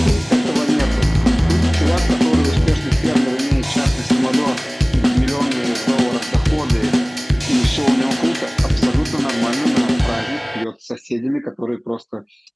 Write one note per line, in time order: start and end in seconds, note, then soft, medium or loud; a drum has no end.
0.00 0.17 E2 medium
0.08 kick loud
0.08 ride medium
0.08 tambourine medium
0.21 tambourine soft
0.32 snare loud
0.32 ride medium
0.32 tambourine soft
0.45 snare medium
0.55 snare medium
0.55 ride medium
0.55 tambourine medium
0.68 snare medium
0.68 tambourine soft
0.79 0.99 A1 loud
0.79 ride medium
0.79 tambourine soft
0.91 tambourine soft
1.02 1.35 A1 medium
1.02 kick loud
1.02 ride medium
1.02 tambourine medium
1.15 kick medium
1.15 tambourine soft
1.26 snare loud
1.26 ride medium
1.26 tambourine soft
1.38 1.94 E2 medium
1.38 kick loud
1.38 tambourine soft
1.50 ride medium
1.50 tambourine medium
1.50 high conga medium
1.62 snare soft
1.62 tambourine soft
1.62 high conga medium
1.73 ride medium
1.73 tambourine soft
1.86 snare soft
1.86 tambourine soft
1.97 2.07 A1 loud
1.97 ride medium
1.97 tambourine medium
2.10 snare medium
2.10 tambourine soft
2.21 snare loud
2.21 ride medium
2.21 tambourine soft
2.33 2.65 E2 medium
2.33 snare loud
2.33 ride medium
2.33 tambourine soft
2.44 ride medium
2.44 tambourine medium
2.57 kick medium
2.57 tambourine soft
2.68 kick loud
2.68 ride medium
2.68 tambourine soft
2.81 tambourine soft
2.92 kick medium
2.92 ride medium
2.92 tambourine medium
3.04 snare soft
3.04 tambourine soft
3.15 snare loud
3.15 ride medium
3.15 tambourine soft
3.28 tambourine soft
3.39 ride medium
3.39 tambourine medium
3.51 kick medium
3.51 tambourine soft
3.63 open hi-hat medium
3.63 tambourine soft
3.75 snare soft
3.75 tambourine soft
3.86 kick medium
3.86 ride medium
3.86 tambourine medium
3.98 tambourine soft
4.10 snare loud
4.10 ride medium
4.10 tambourine soft
4.22 snare medium
4.33 snare medium
4.33 ride medium
4.33 tambourine medium
4.46 snare soft
4.46 tambourine soft
4.57 ride medium
4.57 tambourine soft
4.69 tambourine soft
4.81 kick medium
4.81 ride medium
4.81 tambourine medium
4.93 kick loud
4.93 tambourine soft
5.04 snare loud
5.04 ride medium
5.04 tambourine soft
5.17 kick medium
5.17 tambourine soft
5.28 ride medium
5.28 tambourine medium
5.40 snare soft
5.40 tambourine soft
5.51 ride medium
5.51 tambourine soft
5.64 snare soft
5.64 tambourine soft
5.75 ride medium
5.75 tambourine medium
5.87 snare medium
5.87 tambourine soft
5.98 snare loud
5.98 ride medium
5.98 tambourine soft
6.11 snare medium
6.11 tambourine soft
6.22 ride medium
6.22 tambourine medium
6.34 kick loud
6.34 tambourine soft
6.45 kick loud
6.45 ride medium
6.45 tambourine soft
6.58 tambourine soft
6.69 kick medium
6.69 ride medium
6.69 tambourine medium
6.82 snare soft
6.82 tambourine soft
6.93 snare loud
6.93 ride medium
6.93 tambourine soft
7.06 tambourine soft
7.17 ride medium
7.17 tambourine medium
7.29 kick medium
7.29 tambourine soft
7.40 open hi-hat medium
7.40 tambourine soft
7.53 snare soft
7.53 tambourine soft
7.64 kick medium
7.64 ride medium
7.64 tambourine medium
7.77 tambourine soft
7.87 snare loud
7.87 ride medium
7.87 tambourine soft
8.00 snare soft
8.11 snare soft
8.11 ride medium
8.11 tambourine medium
8.23 snare soft
8.23 tambourine soft
8.35 ride medium
8.35 tambourine soft
8.47 tambourine soft
8.58 kick medium
8.58 ride medium
8.58 tambourine medium
8.70 kick medium
8.70 tambourine soft
8.82 snare loud
8.82 ride medium
8.82 tambourine soft
8.94 kick medium
8.94 tambourine soft
9.05 ride medium
9.05 tambourine medium
9.18 snare soft
9.18 tambourine soft
9.29 ride medium
9.29 tambourine soft
9.42 snare soft
9.42 tambourine soft
9.53 ride medium
9.53 tambourine medium
9.65 snare medium
9.65 tambourine soft
9.76 snare medium
9.76 ride medium
9.76 tambourine soft
9.89 snare loud
9.89 ride medium
9.89 tambourine soft
9.99 kick loud
9.99 crash medium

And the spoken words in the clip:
тут этого нету. Тут чувак, который успешный фермер, имеет частный самолет, миллионные в долларах доходы, и все у него круто, абсолютно нормально на праздник пьет с соседями, которые просто в